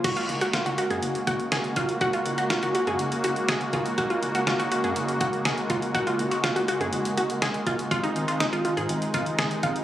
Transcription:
<<
  \new Staff \with { instrumentName = "Synth arpeggio sound" } { \time 4/4 \key ges \lydian \tempo 4 = 122 ges'16 f'8 ges'16 f'16 ges'16 ges'16 aes'8 r16 ges'8 aes'8 f'8 | ges'16 f'8 ges'16 f'16 ges'16 ges'16 aes'8 r16 ges'8 aes'8 f'8 | ges'16 f'8 ges'16 f'16 ges'16 ges'16 aes'8 r16 ges'8 aes'8 f'8 | ges'16 f'8 ges'16 f'16 ges'16 ges'16 aes'8 r16 ges'8 aes'8 f'8 |
f'16 ees'8 f'16 ees'16 f'16 f'16 aes'8 r16 f'8 aes'8 f'8 | }
  \new Staff \with { instrumentName = "Analog synth pad" } { \clef bass \time 4/4 \key ges \lydian <des aes bes ges'>1~ | <des aes bes ges'>1~ | <des aes bes ges'>1~ | <des aes bes ges'>1 |
<c ees ees'>1 | }
  \new Staff \with { instrumentName = "Analog synth bass" } { \clef bass \time 4/4 \key ges \lydian ges,,16 r16 ges,,16 r8 ges,,16 r16 ges,16 ges,,16 r16 ges,,16 r16 f,,16 r16 ges,,16 r16 | ges,,16 r16 ges,,16 r8 ges,,16 r16 ges,16 ges,,16 r16 ges,,16 r16 f,,16 r16 ges,,16 r16 | ges,,16 r16 ges,,16 r8 ges,,16 r16 ges,16 ges,,16 r16 ges,,16 r16 f,,16 r16 ges,,16 r16 | ges,,16 r16 ges,,16 r8 ges,,16 r16 ges,16 ges,,16 r16 ges,,16 r16 f,,16 r16 ges,,16 r16 |
aes,,16 r16 aes,,16 r8 aes,,16 r16 aes,16 aes,,16 r16 aes,,16 r16 ges,,16 r16 aes,,16 r16 | }
  \new DrumStaff \with { instrumentName = "Drums" } \drummode { \time 4/4 <cymc hh bd>16 hh16 hh16 hh16 <hh sn>16 hh16 hh16 hh16 hh16 hh16 <hh bd>16 hh16 <hh sn>16 hh16 <hh bd>16 hh16 | <hh bd>16 hh16 hh16 hh16 <hh sn>16 hh16 hh16 hh16 hh16 hh16 hh16 hh16 <hh sn>16 hh16 <hh bd>16 hh16 | <hh bd>16 hh16 hh16 hh16 <hh sn>16 hh16 hh16 hh16 hh16 hh16 <hh bd>16 hh16 <hh sn>16 hh16 <hh bd>16 hh16 | <hh bd>16 hh16 hh16 hh16 <hh sn>16 hh16 hh16 hh16 hh16 hh16 hh16 hh16 <hh sn>16 hh16 <hh bd>16 hh16 |
<hh bd>16 hh16 hh16 hh16 <hh sn>16 hh16 hh16 hh16 hh16 hh16 <hh bd>16 hh16 <hh sn>16 hh16 <hh bd>16 hh16 | }
>>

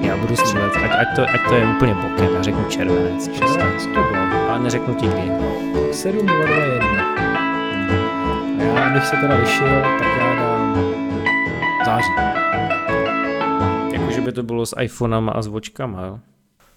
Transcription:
<<
  \new Staff \with { instrumentName = "Clean electric guitar" } { \time 4/4 \key a \major \tempo 4 = 168 r4 c''8 d''8 e''8 g''4 e''8 | c''8 a'2. r8 | r4. c''8 e''4 c''8 a'8 | g'8 e'2. r8 |
r4. c''8 e''4 c''8 a'8 | g'8 e'2. r8 | r8 <e'' g''>8 <e'' g''>8 <e'' g''>8 <g' e''>8 <g' e''>8 <g' e''>8 <e' c''>8 | <e' c''>8 <e' c''>8 a'4 r4. b''8 |
r8 b''8 fis''8 b''8 fis''8 e''8 fis''8 e''8 | cis''8 e''8 cis''8 a'2 r8 | }
  \new Staff \with { instrumentName = "Steel-string acoustic guitar" } { \time 4/4 \key a \major <e, b, e gis d' e'>8 <e gis d' e'>8 <e gis d' e'>8 <e gis d' e'>8 <e, b, e gis d' e'>8 <e gis d' e'>8 <e gis d' e'>8 <e gis d' e'>8 | <a, e a cis' e'>8 <a cis' e'>8 <e a cis' e'>8 <a cis' e'>8 <a, e a cis' e'>8 <a cis' e'>8 <e a cis' e'>8 <a cis' e'>8 | <a, e a cis' e'>8 <a cis' e'>8 <e a cis' e'>8 <a cis' e'>8 <a, e a cis' e'>8 <a cis' e'>8 <e a cis' e'>8 <a cis' e'>8 | <a, e a cis' e'>8 <a cis' e'>8 <e a cis' e'>8 <a cis' e'>8 <a, e a cis' e'>8 <a cis' e'>8 <e a cis' e'>8 <a cis' e'>8 |
<d a d' fis'>8 <a d' fis'>8 <d a d' fis'>8 <a d' fis'>8 <d a d' fis'>8 <a d' fis'>8 <d a d' fis'>8 <a d' fis'>8 | <a, e a cis' e'>8 <a cis' e'>8 <e a cis' e'>8 <a cis' e'>8 <a, e a cis' e'>8 <a cis' e'>8 <e a cis' e'>8 <a cis' e'>8 | <a, e a cis' e'>8 <a cis' e'>8 <e a cis' e'>8 <a cis' e'>8 <a, e a cis' e'>8 <a cis' e'>8 <e a cis' e'>8 <a cis' e'>8 | <a, e a cis' e'>8 <a cis' e'>8 <e a cis' e'>8 <a cis' e'>8 <a, e a cis' e'>8 <a cis' e'>8 <e a cis' e'>8 <a cis' e'>8 |
<e, b, e gis d' e'>8 <e gis d' e'>8 <e gis d' e'>8 <e gis d' e'>8 <e, b, e gis d' e'>8 <e gis d' e'>8 <e gis d' e'>8 <e gis d' e'>8 | <a, e a cis' e'>8 <a cis' e'>8 <e a cis' e'>8 <a cis' e'>8 <a, e a cis' e'>8 <a cis' e'>8 <e a cis' e'>8 <a cis' e'>8 | }
  \new Staff \with { instrumentName = "Upright bass" } { \clef bass \time 4/4 \key a \major e,,8 r8 b,,8 d,8 cis,8 r8 gis,,8 r8 | a,,8 r8 e,8 fis,8 fis,8 r8 cis,8 r8 | a,,8 r8 e,8 fis,8 fis,8 r8 cis,8 r8 | a,,8 r8 e,8 fis,8 fis,8 r8 cis,8 r8 |
d,8 r8 a,8 b,8 b,8 r8 b,,8 r8 | a,,8 r8 e,8 fis,8 fis,8 r8 cis,8 r8 | a,,8 r8 e,8 fis,8 fis,8 r8 cis,8 r8 | a,,8 r8 e,8 fis,8 fis,8 r8 fis,,8 r8 |
e,,8 r8 b,,8 d,8 cis,8 r8 gis,,8 r8 | a,,8 r8 e,8 fis,8 fis,8 r8 e,8 r8 | }
>>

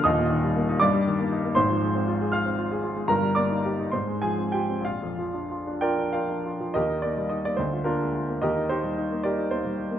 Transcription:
<<
  \new Staff \with { instrumentName = "Grand piano" } { \time 6/8 \key ees \major \tempo 4. = 74 <ees'' ees'''>4. <d'' d'''>4. | <c'' c'''>4. <f'' f'''>4 r8 | <bes' bes''>8 <d'' d'''>4 <c'' c'''>8 <aes' aes''>8 <g' g''>8 | <f' f''>4. <bes' d'' g''>8 <bes' d'' f''>4 |
<g' bes' ees''>8 d''8 ees''16 d''16 c''8 <d' f' bes'>4 | <g' bes' ees''>8 <ees' g' c''>4 <g' bes' d''>8 c''4 | }
  \new Staff \with { instrumentName = "Grand piano" } { \time 6/8 \key ees \major <ees,, ees,>16 bes,16 ees16 g16 bes16 ees'16 g,16 g16 ees16 bes16 ees'16 bes16 | <aes,, aes,>16 f16 aes16 c'16 f'16 aes'16 f'16 c'16 f'16 aes'16 f'16 aes16 | <g,, g,>16 g16 bes16 ees'16 g'16 ees'16 aes,16 aes16 f16 c'16 f'16 c'16 | bes,,16 f,16 f16 d'16 f'16 d'16 f'16 d'16 f'16 d'16 f'16 f16 |
ees,16 ees'16 bes16 g16 ees'16 bes16 d,16 f'16 bes16 aes16 f'16 bes16 | ees,16 ees'16 bes16 g16 ees'16 bes8 ees'16 bes16 g16 ees'16 bes16 | }
>>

